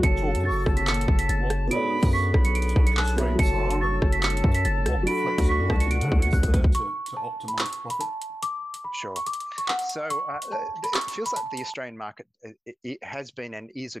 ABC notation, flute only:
X:1
M:4/4
L:1/8
Q:1/4=143
K:F#m
V:1 name="Flute"
a2 c' a4- a | b2 c' b3 a b | a2 c' a4- a | b2 c' a f2 z2 |
z8 | z8 | z8 |]